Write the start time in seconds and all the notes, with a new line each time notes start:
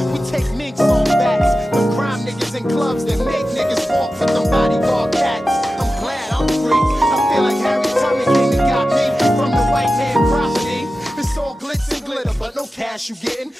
Already playing: C3 F#3 C4 G#4
0.78 C#3 F3 G#3 D#5
1.10 F5
1.25 D#5
1.41 F5
1.72 A#2 D3 G#3 A#4
2.64 D#3 G3 A#3
3.20 C5
3.26 C#5
3.59 D#5
3.90 F5
4.21 D#3 G3 A#3 D#5
4.51 D#3 G3 A#3 C#5
4.83 D#5
5.15 F5
5.47 G5
6.39 D#3 C4 D#4
6.72 C6
7.02 A#5
7.18 G#5
7.34 G#3 C4 F#4
7.65 D#5
7.92 B4
7.96 C5
8.12 C5
8.26 C#3 G#3 F4 C#5
8.59 F5
8.75 C#5
8.91 D#5
9.21 A#2 G#3 D4 F5
9.53 G#5
9.68 F5
9.85 G#5
10.14 D#3 G3 A#3 A#5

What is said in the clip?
We take minks on backs, them grime niggas in clubs that make niggas walk with them bodyguard cats. I'm glad I'm free. I feel like Harriet Tubman came and got me from the white man property. It's all glitz and glitter, but no cash you getting.